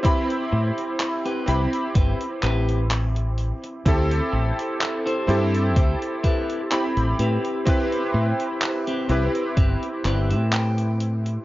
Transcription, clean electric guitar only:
0.00 0.35 C4 medium
0.00 0.35 G4 medium
0.00 0.35 B4 loud
0.52 muted clean electric guitar stroke loud
0.78 muted clean electric guitar stroke soft
1.25 1.60 C4 medium
1.25 1.61 G4 medium
1.25 1.61 B4 loud
1.95 2.21 C4 medium
1.95 2.21 G4 medium
1.95 2.21 B4 medium
2.42 2.79 C4 loud
2.42 2.79 G4 medium
2.42 2.79 B4 loud
3.16 muted clean electric guitar stroke soft
3.63 muted clean electric guitar stroke soft
4.33 muted clean electric guitar stroke loud
4.58 muted clean electric guitar stroke soft
5.06 5.41 E4 medium
5.06 5.42 G4 medium
5.06 5.42 C5 medium
5.76 6.02 E4 medium
5.76 6.02 G4 medium
5.76 6.02 C5 medium
6.24 6.61 E4 loud
6.24 6.61 G4 loud
6.24 6.61 B4 loud
6.97 muted clean electric guitar stroke soft
7.19 7.97 C4 medium
7.19 7.97 G4 medium
7.19 7.97 B4 loud
8.14 muted clean electric guitar stroke loud
8.40 muted clean electric guitar stroke soft
8.87 9.22 C4 medium
8.87 9.23 G4 medium
8.87 9.23 B4 loud
9.57 9.83 C4 medium
9.57 9.83 G4 medium
9.57 9.83 B4 medium
10.05 10.42 C4 medium
10.05 10.42 G4 medium
10.05 10.42 B4 loud
10.05 10.29 D5 medium
10.30 10.51 E5 medium
10.52 11.44 G5 medium
10.78 muted clean electric guitar stroke soft
11.25 muted clean electric guitar stroke soft

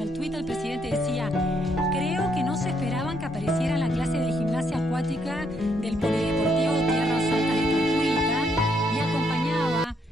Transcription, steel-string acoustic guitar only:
0.00 0.92 E3 medium
0.00 0.48 E4 soft
0.00 0.48 G4 medium
0.49 0.86 E4 soft
0.49 0.87 G4 medium
0.91 2.19 D3 medium
1.33 3.42 F#3 medium
2.19 2.60 B2 medium
2.61 3.03 C#3 medium
3.04 3.47 D3 medium
3.47 4.74 E3 medium
3.89 6.02 B3 medium
4.74 5.16 E3 medium
5.16 5.58 F#3 soft
5.59 6.02 G#3 medium
6.01 8.51 A2 medium
6.01 6.44 E3 medium
6.01 7.31 C#4 medium
6.01 7.31 E4 medium
6.01 7.32 A4 medium
6.45 8.99 E3 medium
7.31 8.53 C#4 medium
7.31 7.71 E4 medium
7.31 8.53 A4 medium
7.72 8.52 E4 medium
8.57 9.84 A2 medium
9.00 9.84 E3 medium

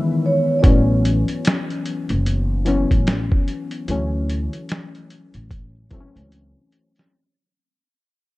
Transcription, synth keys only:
0.00 0.37 D#3 medium
0.00 0.35 E3 medium
0.00 0.36 G#3 medium
0.00 0.37 B3 medium
0.62 1.86 E3 medium
0.62 1.87 F#3 medium
0.62 1.87 B3 medium
0.62 1.88 C#4 medium
2.65 3.60 E3 medium
2.65 3.61 F#3 medium
2.65 3.61 B3 medium
2.65 3.62 C#4 medium
3.88 5.11 E3 medium
3.88 5.12 F#3 medium
3.88 5.12 A3 medium
3.88 5.13 C#4 medium
5.91 6.85 E3 medium
5.91 6.86 F#3 medium
5.91 6.86 A3 medium
5.91 6.00 C4 medium
6.00 6.90 C#4 medium

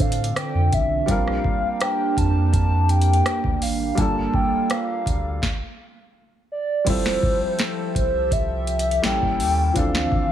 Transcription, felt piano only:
0.00 1.05 E3 medium
0.00 1.03 F3 medium
0.00 1.04 C4 medium
0.00 1.05 D4 medium
0.00 1.06 A4 medium
1.06 3.92 G3 medium
1.06 3.93 C4 medium
1.06 3.94 D4 medium
1.06 3.94 F4 medium
1.11 3.95 A#4 medium
3.95 5.38 G3 medium
3.95 5.39 A#3 medium
3.95 5.39 D4 medium
3.95 5.40 F4 medium
4.00 5.41 A4 medium
6.84 8.98 G3 medium
6.84 8.99 C4 medium
6.84 9.00 E4 medium
6.84 9.00 F4 medium
6.90 9.01 A4 medium
9.02 9.75 G3 medium
9.02 9.76 A#3 medium
9.02 9.76 C#4 medium
9.02 9.76 E4 medium
9.02 9.77 A4 medium
9.73 10.31 E3 medium
9.73 10.31 F3 medium
9.73 10.31 C4 medium
9.73 10.31 D4 medium
9.79 10.31 A4 medium

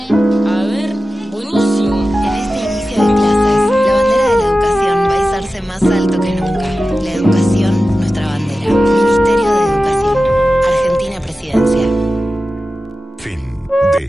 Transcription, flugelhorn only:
2.99 3.72 G#4 medium
3.70 4.29 C5 loud
4.27 4.42 A#4 medium
4.41 4.77 G#4 loud
4.75 5.47 G4 medium
8.65 8.74 A4 medium
8.72 9.45 A#4 medium
9.43 9.67 G#4 medium
9.66 10.04 G4 medium
10.02 10.13 G#4 medium
10.15 11.16 C5 loud
13.71 13.98 C#5 loud

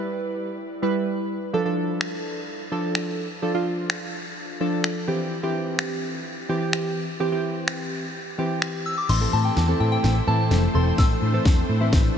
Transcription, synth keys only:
0.00 0.50 G3 medium
0.00 0.51 E4 medium
0.00 0.51 B4 loud
0.82 1.38 G3 medium
0.82 1.38 E4 medium
0.82 1.38 B4 loud
1.53 1.63 F3 medium
1.53 1.63 D4 medium
1.53 1.63 A4 loud
1.65 2.39 F3 medium
1.65 2.40 D4 medium
1.65 2.40 A4 loud
2.71 3.27 F3 medium
2.71 3.27 D4 medium
2.71 3.27 A4 loud
3.42 3.52 F3 loud
3.42 3.52 D4 medium
3.42 3.52 A4 loud
3.54 4.28 F3 medium
3.54 4.29 D4 medium
3.54 4.29 F4 loud
4.60 5.08 F3 medium
4.60 5.08 D4 medium
4.60 5.08 A4 loud
5.08 5.36 E3 medium
5.08 5.36 C4 medium
5.08 5.36 G4 loud
5.43 6.17 E3 medium
5.43 6.17 C4 medium
5.43 6.18 G4 loud
6.49 7.05 E3 medium
6.49 7.05 C4 medium
6.49 7.05 G4 loud
7.20 7.29 E3 medium
7.20 7.30 C4 medium
7.20 7.30 G4 loud
7.32 8.06 E3 medium
7.32 8.06 C4 medium
7.32 8.07 G4 loud
8.38 8.94 E3 medium
8.38 8.94 C4 medium
8.38 8.94 G4 loud
9.21 9.58 E3 medium
9.21 9.58 C4 medium
9.21 9.58 A4 medium
9.68 10.15 E3 medium
9.68 10.15 C4 medium
9.68 10.15 A4 medium
10.27 10.64 E3 medium
10.27 10.64 C4 medium
10.27 10.65 A4 medium
10.74 11.21 E3 medium
10.74 11.21 C4 medium
10.74 11.21 A4 medium
11.33 11.71 E3 medium
11.33 11.71 C4 medium
11.33 11.71 A4 medium
11.80 12.17 E3 medium
11.80 12.17 C4 medium
11.80 12.17 E4 medium

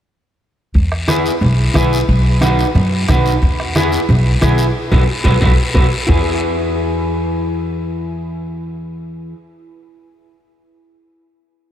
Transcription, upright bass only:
0.75 1.28 E2 medium
1.41 1.68 B1 medium
1.75 2.02 B1 medium
2.08 2.62 B1 loud
2.75 3.02 F#2 medium
3.09 3.36 B1 medium
3.42 3.96 E2 loud
4.09 4.35 B1 medium
4.42 4.69 B1 medium
4.92 5.05 B1 medium
5.26 5.38 B1 loud
5.42 5.54 B1 medium
5.75 5.88 B1 medium
6.09 9.33 E2 medium

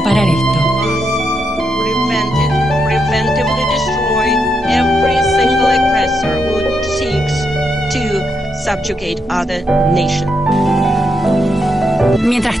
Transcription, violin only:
0.00 0.11 B5 medium
0.10 0.84 C6 medium
0.82 1.61 D6 medium
1.59 2.33 C6 medium
2.34 2.52 B5 medium
2.52 2.73 G5 medium
2.71 2.92 A5 medium
2.91 3.10 G5 medium
3.08 3.49 A5 medium
3.47 3.71 C6 medium
3.69 3.90 B5 medium
3.88 4.64 A5 medium
4.65 6.25 G5 medium
6.23 7.09 D#5 medium
7.09 8.80 F#5 medium

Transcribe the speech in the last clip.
parar esto. must prevent it, preventively destroy every single aggressor who seeks to subjugate other nations. Mientras